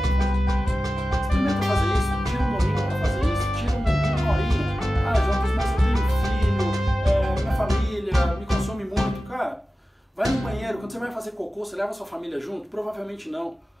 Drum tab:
CC |----------------|----------------|----------------|----------------|
HH |xxx-xxxxx-x-xxx-|xxx-xxxxx-x-xxx-|xxx-xxxxx-x-xxx-|----------------|
SD |rr-r-r-r-rr-r-r-|rr-r-r-r-rr-r-r-|rr-r-r-r-rr-r-r-|o--o-o--o-------|
FT |----------------|----------------|----------------|----------------|
BD |o--oo--oo--oo--o|o--oo--oo--oo--o|o--oo--oo--oo--o|o--o-o--o-------|

CC |x---------------|
HH |----------------|
SD |o---------------|
FT |o---------------|
BD |----------------|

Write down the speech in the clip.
para fazer. Experimenta fazer isso, tira um domingo para fazer isso, tira um, uma horinha. Ah, Jonatas, mas eu tenho filho, é, minha família me consome muito. Cara, Vai no banheiro, quando você vai fazer cocô, você leva a sua família junto? Provavelmente não.